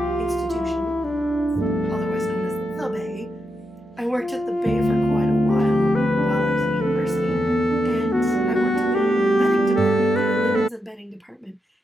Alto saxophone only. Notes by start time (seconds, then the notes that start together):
0.00 F4
0.49 E4
1.04 D4
1.61 A4
4.17 F4
5.50 G4
5.95 B4
6.81 A4
8.12 F#4
8.54 F#4
8.95 G4
9.75 A4
10.16 B4
10.55 A4